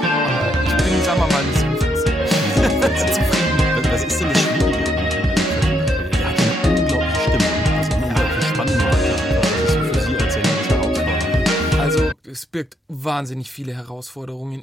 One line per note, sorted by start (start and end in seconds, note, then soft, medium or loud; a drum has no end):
0.00 0.16 F3 medium
0.00 0.15 G#3 medium
0.00 0.76 A#3 medium
0.00 0.77 D4 medium
0.00 0.15 D4 medium
0.00 0.77 F4 medium
0.00 0.28 A4 loud
0.00 0.15 C5 medium
0.00 0.25 D5 medium
0.00 0.78 D5 medium
0.00 0.78 G#5 medium
0.00 high tom medium
0.04 0.14 F4 medium
0.15 0.27 F3 medium
0.15 0.27 G#3 medium
0.15 0.28 D4 medium
0.15 0.28 F4 medium
0.15 0.81 C5 loud
0.28 0.45 F3 medium
0.28 0.40 G#3 medium
0.28 0.40 D4 medium
0.28 0.39 F4 medium
0.28 0.40 G4 loud
0.28 mid tom medium
0.40 0.76 F4 medium
0.40 muted clean electric guitar stroke soft
0.40 mid tom medium
0.54 muted clean electric guitar stroke soft
0.54 floor tom loud
0.66 0.79 F3 medium
0.66 0.79 G#3 medium
0.66 0.80 D4 medium
0.66 0.79 F4 medium
0.66 floor tom loud
0.77 1.08 D#2 loud
0.77 2.53 C#4 medium
0.77 2.53 D#4 medium
0.77 2.53 F#4 medium
0.77 2.53 A#4 medium
0.77 1.27 C#5 loud
0.77 2.54 D#5 medium
0.77 muted clean electric guitar stroke soft
0.77 kick loud
0.77 closed hi-hat loud
0.77 crash loud
0.91 1.03 F#3 medium
0.91 1.03 A#3 medium
0.91 1.04 C#4 medium
0.91 1.05 F#4 medium
1.04 1.17 F#3 medium
1.04 1.17 A#3 medium
1.04 1.17 C#4 medium
1.04 1.16 F#4 medium
1.04 closed hi-hat medium
1.17 1.27 F#2 medium
1.17 muted clean electric guitar stroke soft
1.17 kick medium
1.30 1.82 G#4 loud
1.30 snare loud
1.30 closed hi-hat medium
1.30 tambourine medium
1.43 1.52 D#2 loud
1.43 muted clean electric guitar stroke medium
1.55 1.75 D#3 loud
1.55 1.72 F#3 medium
1.55 1.68 A#3 medium
1.55 1.67 C#4 loud
1.55 1.67 F#4 loud
1.55 kick loud
1.55 closed hi-hat medium
1.68 muted clean electric guitar stroke soft
1.81 2.00 D#2 loud
1.81 2.05 A#4 loud
1.81 muted clean electric guitar stroke medium
1.81 kick medium
1.81 closed hi-hat medium
1.93 muted clean electric guitar stroke soft
2.06 2.25 D#2 loud
2.06 2.19 F#3 medium
2.06 2.19 A#3 medium
2.06 2.18 C#4 loud
2.06 2.18 F#4 loud
2.06 2.19 C#5 loud
2.06 kick medium
2.06 closed hi-hat medium
2.19 2.30 F#3 medium
2.19 2.31 A#3 medium
2.19 2.31 C#4 medium
2.19 2.32 F#4 medium
2.19 2.83 C#5 loud
2.31 2.42 D#3 loud
2.31 2.55 F#4 medium
2.31 muted clean electric guitar stroke soft
2.31 snare loud
2.31 closed hi-hat loud
2.31 tambourine medium
2.44 2.57 F#3 medium
2.44 2.57 A#3 medium
2.44 2.58 C#4 medium
2.44 2.57 F#4 medium
2.56 2.67 D#2 loud
2.56 4.31 C4 medium
2.56 4.31 D#4 medium
2.56 4.31 F#4 medium
2.56 2.82 G#4 medium
2.56 4.32 G#4 medium
2.56 4.32 D#5 medium
2.56 muted clean electric guitar stroke soft
2.56 kick loud
2.56 closed hi-hat medium
2.70 2.80 C#2 medium
2.70 muted clean electric guitar stroke medium
2.70 closed hi-hat medium
2.81 3.11 D#2 loud
2.81 3.06 A#4 loud
2.81 3.34 D#5 loud
2.81 muted clean electric guitar stroke soft
2.81 closed hi-hat loud
2.95 3.07 D#3 medium
2.95 3.07 G#3 medium
2.95 3.08 C4 medium
2.95 3.08 F#4 loud
3.06 3.21 D#3 medium
3.06 3.21 G#3 medium
3.06 3.21 C4 medium
3.06 3.20 F#4 medium
3.06 3.33 G#4 loud
3.06 closed hi-hat medium
3.21 3.30 F#2 medium
3.21 muted clean electric guitar stroke soft
3.21 kick loud
3.32 3.57 C5 loud
3.32 3.81 C5 loud
3.32 snare loud
3.32 closed hi-hat medium
3.32 tambourine medium
3.46 3.56 D#2 loud
3.46 muted clean electric guitar stroke soft
3.58 3.75 D#3 medium
3.58 3.78 D#3 loud
3.58 3.71 G#3 medium
3.58 3.71 C4 medium
3.58 3.70 F#4 medium
3.58 3.94 C5 loud
3.58 kick loud
3.58 closed hi-hat medium
3.71 muted clean electric guitar stroke soft
3.84 4.03 D#2 loud
3.84 4.00 D#3 medium
3.84 3.96 G#3 medium
3.84 3.96 C4 medium
3.84 3.95 F#4 medium
3.84 4.11 D#5 loud
3.84 kick medium
3.84 closed hi-hat medium
3.96 muted clean electric guitar stroke medium
4.09 4.29 D#2 loud
4.09 4.24 C5 loud
4.09 muted clean electric guitar stroke soft
4.09 closed hi-hat medium
4.22 4.33 D#3 medium
4.22 4.33 G#3 medium
4.22 4.34 C4 medium
4.22 4.35 F#4 medium
4.22 4.83 D#5 loud
4.34 4.51 D#3 medium
4.34 4.45 D#3 loud
4.34 4.47 G#3 medium
4.34 4.47 C4 loud
4.34 4.61 C4 medium
4.34 4.59 D#4 medium
4.34 4.46 F#4 loud
4.34 4.60 F#4 medium
4.34 4.61 G#4 medium
4.34 4.61 D#5 medium
4.34 snare loud
4.34 closed hi-hat loud
4.34 tambourine medium
4.47 muted clean electric guitar stroke medium
4.60 4.70 D#2 loud
4.60 6.59 C#4 medium
4.60 6.60 D#4 medium
4.60 6.60 F#4 medium
4.60 6.60 A#4 medium
4.60 6.61 D#5 medium
4.60 muted clean electric guitar stroke soft
4.60 kick loud
4.60 closed hi-hat medium
4.72 4.83 C#2 medium
4.72 4.84 F#3 medium
4.72 4.84 A#3 medium
4.72 4.85 C#4 medium
4.72 4.85 F#4 medium
4.72 closed hi-hat medium
4.85 5.15 D#2 loud
4.85 5.37 D#5 loud
4.85 muted clean electric guitar stroke soft
4.85 closed hi-hat loud
4.97 5.09 F#3 medium
4.97 5.09 A#3 medium
4.97 5.10 C#4 medium
4.97 5.10 F#4 medium
5.10 5.24 F#3 medium
5.10 5.23 A#3 medium
5.10 5.22 C#4 medium
5.10 5.22 F#4 medium
5.10 closed hi-hat medium
5.23 5.34 F#2 medium
5.23 muted clean electric guitar stroke medium
5.23 kick medium
5.37 5.88 C#5 loud
5.37 snare loud
5.37 closed hi-hat medium
5.37 tambourine medium
5.48 5.59 D#2 loud
5.48 muted clean electric guitar stroke medium
5.61 5.89 D#3 loud
5.61 5.78 F#3 medium
5.61 5.74 A#3 medium
5.61 5.73 C#4 medium
5.61 5.72 F#4 loud
5.61 kick loud
5.61 closed hi-hat medium
5.74 muted clean electric guitar stroke soft
5.87 6.07 D#2 loud
5.87 5.95 C5 loud
5.87 muted clean electric guitar stroke soft
5.87 kick medium
5.87 closed hi-hat medium
6.00 muted clean electric guitar stroke soft
6.12 6.32 D#2 loud
6.12 6.25 F#3 medium
6.12 6.25 A#3 medium
6.12 6.24 C#4 medium
6.12 6.24 F#4 loud
6.12 6.25 C#5 loud
6.12 kick medium
6.12 closed hi-hat medium
6.25 6.36 F#3 medium
6.25 6.37 A#3 medium
6.25 6.37 C#4 medium
6.25 6.38 F#4 medium
6.25 6.64 C#5 loud
6.38 6.48 D#3 medium
6.38 muted clean electric guitar stroke soft
6.38 snare loud
6.38 closed hi-hat loud
6.38 tambourine medium
6.50 6.62 F#3 medium
6.50 6.63 A#3 medium
6.50 6.63 C#4 medium
6.50 6.64 F#4 medium
6.63 6.74 D#2 loud
6.63 8.63 C4 medium
6.63 8.63 D#4 medium
6.63 8.63 F4 medium
6.63 8.64 G#4 medium
6.63 8.17 D#5 loud
6.63 8.64 D#5 medium
6.63 muted clean electric guitar stroke soft
6.63 kick loud
6.63 closed hi-hat medium
6.75 6.91 C#2 medium
6.75 muted clean electric guitar stroke soft
6.75 closed hi-hat medium
6.88 7.18 D#2 loud
6.88 muted clean electric guitar stroke soft
6.88 closed hi-hat loud
7.01 7.12 D#3 medium
7.01 7.13 G#3 medium
7.01 7.14 C4 medium
7.01 7.14 F4 medium
7.14 7.27 D#3 medium
7.14 7.26 G#3 medium
7.14 7.26 C4 medium
7.14 7.25 F4 medium
7.14 7.38 A#4 loud
7.14 closed hi-hat medium
7.27 7.37 F2 medium
7.27 muted clean electric guitar stroke medium
7.27 kick loud
7.39 8.03 G#4 loud
7.39 snare loud
7.39 closed hi-hat medium
7.39 tambourine medium
7.52 7.62 D#2 loud
7.52 muted clean electric guitar stroke soft
7.64 7.82 D#3 medium
7.64 7.93 D#3 loud
7.64 7.77 G#3 medium
7.64 7.76 C4 loud
7.64 7.76 F4 loud
7.64 kick loud
7.64 closed hi-hat medium
7.77 muted clean electric guitar stroke soft
7.90 8.10 D#2 loud
7.90 muted clean electric guitar stroke medium
7.90 kick medium
7.90 closed hi-hat medium
8.03 muted clean electric guitar stroke soft
8.15 8.35 D#2 medium
8.15 8.29 D#3 medium
8.15 8.28 G#3 medium
8.15 8.28 C4 loud
8.15 8.27 F4 loud
8.15 8.29 C5 loud
8.15 kick medium
8.15 closed hi-hat medium
8.28 8.40 D#3 medium
8.28 8.41 G#3 medium
8.28 8.41 C4 medium
8.28 8.42 F4 medium
8.28 8.89 C5 loud
8.41 8.58 D#3 medium
8.41 8.51 D#3 loud
8.41 8.54 G#3 medium
8.41 8.53 C4 medium
8.41 8.52 F4 medium
8.41 closed hi-hat loud
8.41 high tom medium
8.54 muted clean electric guitar stroke soft
8.54 closed hi-hat medium
8.54 mid tom medium
8.67 8.77 D#2 loud
8.67 muted clean electric guitar stroke soft
8.67 mid tom loud
8.67 open hi-hat medium
8.79 8.94 C#2 medium
8.79 8.91 D#3 medium
8.79 8.92 G#3 medium
8.79 8.92 C4 medium
8.79 8.92 F4 medium
8.79 closed hi-hat medium
8.79 floor tom loud
8.91 9.21 D#2 loud
8.91 10.66 C#4 medium
8.91 10.67 D#4 medium
8.91 10.67 F#4 medium
8.91 10.67 A#4 medium
8.91 9.40 C#5 loud
8.91 10.68 D#5 medium
8.91 muted clean electric guitar stroke medium
8.91 kick loud
8.91 crash medium
9.04 9.16 F#3 medium
9.04 9.16 A#3 medium
9.04 9.17 C#4 medium
9.04 9.18 F#4 medium
9.17 9.30 F#3 medium
9.17 9.30 A#3 medium
9.17 9.30 C#4 medium
9.17 9.29 F#4 medium
9.17 closed hi-hat medium
9.30 9.40 F#2 loud
9.30 muted clean electric guitar stroke medium
9.30 kick medium
9.43 9.96 A#4 loud
9.43 snare loud
9.43 closed hi-hat medium
9.43 tambourine medium
9.55 9.66 D#2 loud
9.55 muted clean electric guitar stroke medium
9.68 9.88 D#3 loud
9.68 9.85 F#3 medium
9.68 9.81 A#3 medium
9.68 9.80 C#4 loud
9.68 9.79 F#4 loud
9.68 kick loud
9.68 closed hi-hat medium
9.81 muted clean electric guitar stroke medium
9.94 10.13 D#2 loud
9.94 10.21 C5 loud
9.94 muted clean electric guitar stroke soft
9.94 kick loud
9.94 closed hi-hat medium
10.06 muted clean electric guitar stroke medium
10.19 10.39 D#2 loud
10.19 10.32 F#3 medium
10.19 10.31 A#3 loud
10.19 10.31 C#4 loud
10.19 10.30 F#4 loud
10.19 10.33 C#5 loud
10.19 kick medium
10.19 closed hi-hat medium
10.31 10.43 F#3 medium
10.31 10.44 A#3 medium
10.31 10.44 C#4 medium
10.31 10.44 F#4 medium
10.31 10.98 C#5 loud
10.44 10.55 D#3 loud
10.44 muted clean electric guitar stroke soft
10.44 snare loud
10.44 closed hi-hat loud
10.44 tambourine medium
10.57 10.70 F#3 medium
10.57 10.70 A#3 medium
10.57 10.70 C#4 medium
10.57 10.70 F#4 medium
10.69 10.80 D#2 loud
10.69 12.12 C4 medium
10.69 12.12 D#4 medium
10.69 12.12 F#4 medium
10.69 12.12 G#4 medium
10.69 12.12 D#5 medium
10.69 muted clean electric guitar stroke soft
10.69 kick loud
10.69 closed hi-hat medium
10.83 10.93 C#2 medium
10.83 muted clean electric guitar stroke soft
10.83 closed hi-hat medium
10.95 11.25 D#2 loud
10.95 11.44 D#5 loud
10.95 muted clean electric guitar stroke soft
10.95 closed hi-hat loud
11.08 11.20 D#3 medium
11.08 11.20 G#3 medium
11.08 11.21 C4 medium
11.08 11.21 F#4 medium
11.21 11.34 D#3 medium
11.21 11.34 G#3 medium
11.21 11.33 C4 medium
11.21 11.32 F#4 medium
11.21 closed hi-hat medium
11.34 11.44 F#2 medium
11.34 muted clean electric guitar stroke soft
11.34 kick loud
11.46 11.95 A#4 loud
11.46 snare loud
11.46 closed hi-hat medium
11.46 tambourine medium
11.59 11.69 D#2 loud
11.59 muted clean electric guitar stroke medium
11.71 11.88 D#3 medium
11.71 11.91 D#3 loud
11.71 11.84 G#3 medium
11.71 11.84 C4 medium
11.71 11.83 F#4 loud
11.71 kick loud
11.71 closed hi-hat medium
11.84 muted clean electric guitar stroke medium
11.97 12.12 D#2 loud
11.97 12.12 C5 loud
11.97 muted clean electric guitar stroke soft
11.97 kick medium
11.97 closed hi-hat medium